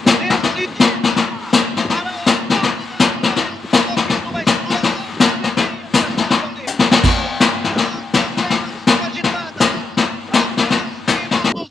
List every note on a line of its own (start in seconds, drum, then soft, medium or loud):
0.06 snare medium
0.06 hi-hat pedal medium
0.30 snare medium
0.43 brush sweep soft
0.43 snare soft
0.80 snare medium
0.80 hi-hat pedal medium
1.03 snare soft
1.16 brush sweep soft
1.16 snare soft
1.53 snare medium
1.53 hi-hat pedal medium
1.77 snare soft
1.90 brush sweep medium
1.90 snare soft
2.26 snare medium
2.26 hi-hat pedal soft
2.50 snare soft
2.63 brush sweep soft
2.63 snare soft
3.00 snare medium
3.00 hi-hat pedal medium
3.23 snare soft
3.36 brush sweep medium
3.36 snare soft
3.73 snare medium
3.73 hi-hat pedal medium
3.97 snare soft
4.10 brush sweep medium
4.10 snare medium
4.47 snare medium
4.47 hi-hat pedal medium
4.70 snare soft
4.83 brush sweep soft
4.83 snare soft
5.20 snare medium
5.20 hi-hat pedal medium
5.44 snare soft
5.57 brush sweep medium
5.57 snare soft
5.94 snare medium
5.94 hi-hat pedal medium
6.17 snare soft
6.30 brush sweep soft
6.30 snare soft
6.67 hi-hat pedal medium
6.79 snare medium
6.91 snare medium
7.04 brush sweep soft
7.04 kick medium
7.04 snare soft
7.04 crash medium
7.40 snare medium
7.40 hi-hat pedal medium
7.64 snare soft
7.77 brush sweep medium
7.77 snare soft
8.14 snare medium
8.14 hi-hat pedal medium
8.37 snare soft
8.50 brush sweep medium
8.50 snare soft
8.87 snare medium
8.87 hi-hat pedal medium
9.24 brush sweep medium
9.24 snare soft
9.60 snare medium
9.60 hi-hat pedal medium
9.97 brush sweep medium
9.97 snare soft
10.33 snare medium
10.33 hi-hat pedal medium
10.57 snare soft
10.70 brush sweep medium
10.70 snare soft
11.08 snare medium
11.08 hi-hat pedal medium
11.31 snare soft
11.44 brush sweep soft
11.44 snare soft